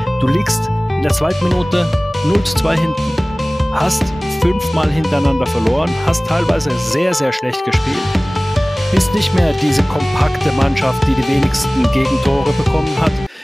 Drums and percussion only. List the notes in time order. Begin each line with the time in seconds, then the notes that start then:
1.10 kick, closed hi-hat
1.30 open hi-hat
1.51 kick, snare, closed hi-hat
1.72 open hi-hat
1.93 kick, closed hi-hat
2.14 open hi-hat
2.35 kick, snare, closed hi-hat
2.55 kick, open hi-hat
2.77 closed hi-hat
2.97 open hi-hat
3.18 kick, snare, closed hi-hat
3.39 open hi-hat
3.59 kick, closed hi-hat
3.80 open hi-hat
4.01 kick, snare
4.21 open hi-hat
4.42 kick, closed hi-hat
4.62 open hi-hat
4.83 kick, snare, closed hi-hat
5.04 open hi-hat
5.25 kick, closed hi-hat
5.46 open hi-hat
5.67 kick, snare, closed hi-hat
5.87 open hi-hat
6.08 kick, closed hi-hat
6.28 open hi-hat
6.49 kick, snare, closed hi-hat
6.70 open hi-hat
7.73 kick, crash, ride
7.93 open hi-hat
8.15 kick, snare, ride
8.35 open hi-hat
8.56 kick, ride
8.77 open hi-hat
8.97 kick, snare, ride
9.17 open hi-hat
9.38 kick, ride
9.58 open hi-hat
9.79 kick, snare, ride
10.00 open hi-hat
10.20 kick, ride
10.41 open hi-hat
10.61 kick, snare, ride
10.81 open hi-hat
11.02 kick, ride
11.22 open hi-hat
11.43 kick, snare, ride
11.64 open hi-hat
11.84 kick, ride
12.05 open hi-hat
12.25 kick, snare, ride
12.46 open hi-hat
12.66 kick, ride
12.87 open hi-hat
13.07 kick, snare, ride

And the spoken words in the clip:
Du liegst in der zweiten Minute 0 zu 2 hinten hast fünfmal hintereinander verloren, hast teilweise sehr, sehr schlecht gespielt, bist nicht mehr diese kompakte Mannschaft, die die wenigsten Gegentore bekommen hat,